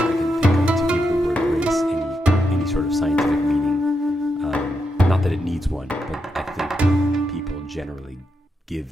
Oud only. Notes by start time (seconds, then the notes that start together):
0.00 E4
0.43 D4
0.68 E4
0.89 F4
1.62 E4 F4
2.26 D4
6.79 D4